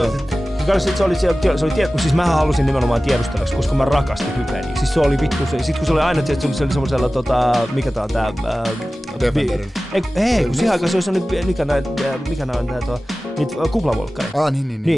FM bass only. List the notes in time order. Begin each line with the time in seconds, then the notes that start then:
0.04 F1
0.19 F#1
0.32 G#1
0.74 A#1
0.87 C2
1.15 A#1
1.70 A#1
1.98 C2
2.26 C#2
2.96 C#2
3.09 A#1
3.37 D#2
3.92 C#2
4.35 A#1
4.48 F#1
4.63 F1
4.76 F#1
5.19 G#1
5.31 D#2
5.59 C#2
5.87 C#3
6.15 C#3
6.30 C#2
6.58 A#1
6.71 C2
6.85 C#2